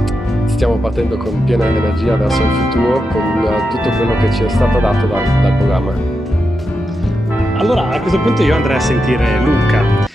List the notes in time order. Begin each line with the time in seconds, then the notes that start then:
Already playing: G1 G2 D3 F3 G3 B3 D4 F4 G4 D5
0.12 muted upright bass stroke
0.24 A1 G2 F3 B3 D4
0.60 B1 G2 F3 B3
0.65 D4
0.96 D2 G2 F3 B3 D4
1.32 C2 A#2 C3 G3 A#3 E4
1.55 G3 A#3 C4 E4 G4 A#4 E5
1.67 E2 C3 G3 A#3 E4
2.02 C2 C3 G3 A#3 C4 E4 G4 A#4 E5
2.25 E3 G3 C4
2.29 A#4 E5 G5 C6
2.38 D2 C3 G3 A#3 E4
2.72 E2 C3 E3 G3 A#3 G4 C5 E5 A#5
2.77 A#3 E4
2.96 A#3 E4 G4 A#4 C5 G5
3.08 F2 C3 E3 G3 A#3 A#5
3.12 A#3 E4 G4 C5 E5
3.31 E3 G3 C4 E5 C6
3.35 A#4 G5
3.44 E2 C3 E3 G3 A#3 G4 E5
3.48 E4 C5 A#5
3.68 A#2 E3 A3 G4 C5 E5 A5
3.81 A1 C3 G3 A#3 E4
3.94 G1
4.03 E1 D3 F3 B3 G4 D5 F5 B5
4.17 G1 G2 D3 F3 G3 B3 F4
4.21 D4
4.38 D3 F3 B3
4.43 G4 D5 F5 B5
4.51 F1 G2 F3 A3 B3 F4 B4 D5
4.55 D4 A5
4.73 B3 D4 G4
4.78 F4 B4 D5 G5
4.87 G1 G2 B3 D4 G4
4.91 F3 B3 D4 F4 B4 D5 G5
5.10 D3 F3 B3 G4 D5 F5 B5, muted upright bass stroke
5.24 C2 G2 F3 B3 D4
5.59 B1 B2 A3 B3 D4 F#4
5.95 D2 B2 A3 D4 F#4
6.29 E2 E3 G#3 D4 F4
6.33 E3 G#3 D4 F4
6.66 F2 E3 G#3 D4 F4
7.02 A2 G3 A3 C4 E4 G4
7.26 G3 C4 E4 G4 A4 E5
7.38 G2 A2 G3 C4 E4
7.74 A2 B2 G3 C4 E4 G4 A4 E5
7.79 E4
7.97 E3 G3 C4 A4 E5 G5 C6, muted upright bass stroke
8.10 A2 G3 C4
8.14 E4
8.45 D2 D3 A3 B3 C4 F#4 G4 C5 E5 B5
8.50 C4 F#4
8.70 C3 F#3 A3 F#4 C5 D5 A5
8.82 C2 D3 A3 C4 F#4
9.17 B1 D3 F#3 A3 C4 A4 D5 F#5 C6
9.21 C4 F#4
9.42 F#3 A3 D4 C5 F#5 A5 D6
9.53 A1 D3 A3 C4
9.58 F#4
9.76 B3 D4 F4 G4 B4 D5 G5
9.89 G1 G2 F3 G3 B3 D4 F4